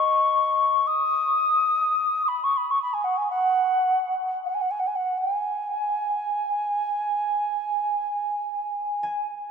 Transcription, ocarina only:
Already playing: C#6
0.87 D#6
2.28 B5
2.43 C#6
2.57 B5
2.70 C#6
2.81 B5
2.93 G#5
3.04 F#5
3.17 G#5
3.30 F#5
4.45 F#5
4.54 G#5
4.61 F#5
4.70 G#5
4.79 F#5
4.86 G#5
4.95 F#5
5.18 G#5

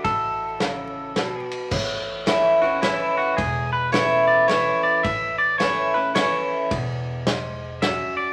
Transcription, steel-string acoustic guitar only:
0.04 A2
0.60 C#3
1.16 B2
1.71 A2
2.26 E3 A3 C#4 E4
2.62 C#4 E4
2.82 E3 A3 C#4 E4
3.38 E2
3.92 E3 A3 C#4 E4
4.48 E3 A3 C#4 E4
5.04 A2
5.59 E3 A3 C#4 E4
5.94 C#4 E4
6.15 E3 A3 C#4 E4
6.71 E2
7.27 G#2
7.82 F#2

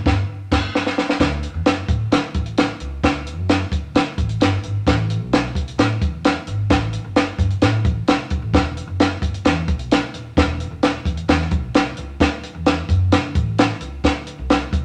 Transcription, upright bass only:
0.06 G1
0.51 G1
1.20 D2
1.54 E2
1.66 F#2
1.88 A2
2.12 D3
2.35 A1
2.80 C#2
3.03 D2
3.38 F#2
3.72 D2
3.95 D3
4.18 A1
4.40 G1
4.64 G#1
4.87 A1
5.20 B1
5.55 C2
5.78 A2
6.02 E2
6.47 G#1
6.70 A1
7.04 G1
7.38 G2
7.62 A2
7.85 A1
8.08 C2
8.31 B1
8.42 A1
8.54 E1
8.88 F#1
9.22 G1
9.45 E2
9.68 B1
10.14 D#1
10.37 E1
10.71 E1
11.05 E2
11.28 E2
11.51 B1
11.75 C2
11.97 C#2
12.20 D2
12.55 E2
12.89 F#2
13.12 D3
13.35 A1
13.81 C#2
14.04 D2
14.39 C2
14.73 C3

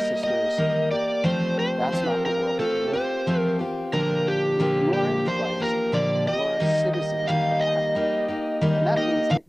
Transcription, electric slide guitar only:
Already playing: D#5
0.23 D#5
0.91 D5
1.25 C5
1.59 C5
2.11 A#4
2.25 A#4
2.59 A4
2.93 C5
3.40 A#4
3.93 A#4
4.28 G4
4.94 G4
5.28 C5
5.62 A#4
5.94 D5
6.28 D#5
6.94 D#5
7.28 F5
7.61 D#5
8.97 D#5
9.31 F5

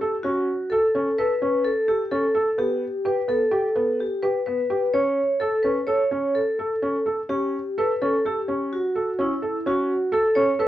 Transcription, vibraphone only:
Already playing: G4
0.23 F#4
0.70 A4
1.19 B4
1.65 A4
1.88 G4
2.11 A4
2.59 G4
3.06 B4
3.29 A4
4.00 G4
4.22 B4
4.46 B4
4.93 C#5
5.40 A4
5.63 B4
5.86 C#5
6.35 A4
7.29 G4
7.78 B4
8.02 A4
8.26 G4
8.73 F#4
9.21 E4
9.67 F#4
10.14 A4
10.35 C#5
10.60 B4

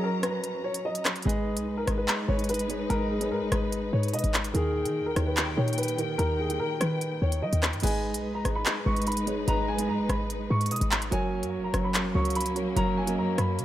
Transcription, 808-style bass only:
1.26 G#1
1.57 B1
1.88 G#1
2.29 G#1
2.90 G#1
3.31 G#2
3.42 G#1
3.52 G#1
3.93 G#2
4.14 B2
4.24 G#1
4.55 D#2
4.86 D#3
5.01 D#2
5.16 D#2
5.57 A#2
6.19 D#2
6.60 D#3
6.81 D#3
7.22 D#2
7.42 G3
7.53 D#2
7.73 G2
7.83 G#1
8.14 B1
8.45 G#1
8.86 G#1
9.48 G#1
9.89 G#2
9.99 G#1
10.09 G#1
10.50 G#2
10.71 B2
10.81 G#1
11.12 F#1
11.43 F#2
11.58 F#1
11.74 F#1
12.15 C#2
12.77 F#1
13.18 F#2
13.38 F#2
13.59 C#3

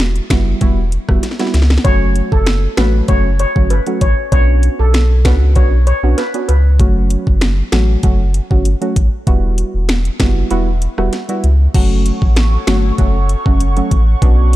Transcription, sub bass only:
Already playing: E1
0.30 F#1
0.61 E1
1.09 E1
1.54 C#2
1.85 F#1
2.32 F#1
2.78 A1
3.08 F#1
3.56 G1
4.01 A1
4.32 B1
4.79 B1
5.25 C#2
5.56 B1
6.03 B1
6.49 C#2
6.80 F#1
7.27 F#1
7.72 A1
8.03 F#1
8.51 G1
8.96 A1
9.27 E1
9.74 E1
10.20 F#1
10.51 E1
10.98 E1
11.44 C#2
11.74 F#1
12.22 A1
12.67 G1
12.98 F#1
13.46 F#1
13.91 A1
14.22 B1

